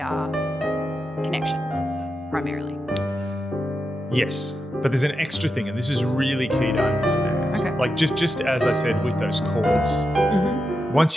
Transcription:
0.00 1.73 F2 medium
0.00 0.36 C5 medium
0.10 0.60 D#3 soft
0.10 0.60 C4 soft
0.10 0.60 G#4 soft
0.34 0.62 D5 medium
0.61 1.14 D#3 soft
0.61 1.14 C4 soft
0.61 1.14 G#4 soft
0.61 1.44 D#5 medium
1.17 1.70 D#3 soft
1.17 1.70 C4 soft
1.17 1.70 G#4 medium
1.42 1.73 G5 medium
1.71 2.30 F2 medium
1.71 2.90 F5 medium
2.32 2.87 D3 soft
2.32 2.88 D4 soft
2.32 2.88 G#4 soft
2.88 3.49 G2 medium
2.88 5.32 D5 medium
3.51 4.08 D3 soft
3.51 4.08 C4 soft
3.51 4.09 G4 soft
4.11 4.69 D3 soft
4.11 4.69 C4 soft
4.11 4.69 G4 soft
4.72 5.29 D3 soft
4.72 5.29 C4 soft
4.72 5.30 G4 soft
5.33 5.93 G2 medium
5.95 6.49 D3 soft
5.95 6.49 B3 soft
5.95 6.49 G4 soft
6.50 9.64 C2 medium
6.50 6.77 D#4 medium
6.50 6.78 C5 medium
6.77 7.22 G2 soft
6.77 7.04 G4 medium
6.77 7.05 D#5 medium
7.03 7.48 D#3 medium
7.03 8.58 F4 medium
7.03 8.62 D5 medium
7.32 7.74 C4 medium
7.59 8.00 G4 medium
7.85 8.27 D#4 medium
8.10 8.52 G4 medium
8.36 8.79 C4 medium
8.61 9.06 D#3 medium
8.61 9.63 G4 medium
8.61 9.66 D#5 loud
8.90 9.32 G2 medium
9.15 9.57 D#3 medium
9.42 9.68 G2 medium
9.64 11.03 D2 medium
9.64 10.13 B4 medium
9.64 10.17 F5 loud
9.91 10.33 D3 medium
10.15 10.58 G3 medium
10.15 11.03 B4 medium
10.15 11.03 G5 loud
10.43 10.83 B3 medium
10.68 11.03 F4 medium
10.94 11.03 B3 medium

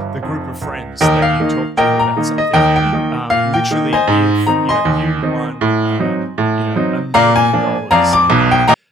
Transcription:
0.00 0.13 G1 medium
0.00 0.14 G2 soft
0.00 0.20 G#5 medium
0.23 0.52 F1 soft
0.23 0.52 F2 medium
0.62 0.91 C#2 medium
1.01 1.34 D#2 medium
1.01 1.22 A#4 medium
1.01 1.22 D#5 medium
1.01 1.23 G5 loud
1.22 1.66 F5 loud
1.40 1.61 D#3 medium
1.40 1.61 A#3 soft
1.40 1.61 D#4 medium
1.77 2.10 A#2 medium
1.77 1.99 A#4 medium
1.77 1.99 D#5 medium
1.77 2.00 G5 loud
1.99 2.36 A#5 medium
2.16 2.37 D#3 medium
2.16 2.38 A#3 medium
2.16 2.38 D#4 medium
2.38 2.53 D#5 medium
2.53 2.87 D#2 loud
2.53 2.75 A#4 medium
2.53 2.75 D#5 medium
2.53 2.74 G5 loud
2.76 3.28 G5 loud
2.93 3.14 D#3 medium
2.93 3.14 A#3 soft
2.93 3.14 D#4 medium
3.30 3.64 A#2 medium
3.30 3.53 F5 loud
3.54 3.84 G5 loud
3.71 3.91 D#3 soft
3.71 3.92 A#3 medium
3.71 3.92 D#4 medium
3.93 4.43 C5 medium
3.93 4.43 D#5 medium
3.93 4.36 G#5 loud
4.08 4.40 G#2 loud
4.47 4.68 D#3 medium
4.47 4.68 C4 medium
4.47 4.68 D#4 medium
4.47 4.69 A#5 medium
4.69 6.73 D#5 medium
4.69 6.73 G#5 medium
4.69 6.72 C6 loud
4.85 5.18 D#2 medium
5.23 5.44 D#3 medium
5.23 5.44 C4 medium
5.23 5.44 D#4 medium
5.61 5.94 A2 loud
5.99 6.21 F#3 medium
5.99 6.21 C4 soft
5.99 6.21 D#4 medium
6.38 6.71 A2 medium
6.76 6.97 F#3 medium
6.76 6.97 C4 medium
6.76 6.98 D#4 medium
7.14 7.47 A#2 loud
7.14 7.36 D5 loud
7.14 7.36 F5 loud
7.14 7.37 A#5 loud
7.36 7.88 G#5 loud
7.53 7.74 F3 medium
7.53 7.74 A#3 medium
7.53 7.75 D4 medium
7.91 8.24 F2 loud
7.91 8.12 D5 medium
7.91 8.13 F5 loud
7.91 8.14 A#5 loud
8.13 8.44 D6 loud
8.30 8.60 B1 loud
8.30 8.61 B2 loud
8.51 8.67 G5 loud
8.68 8.74 A#2 loud
8.68 8.74 D#5 loud
8.68 8.74 G5 loud
8.68 8.74 A#5 loud

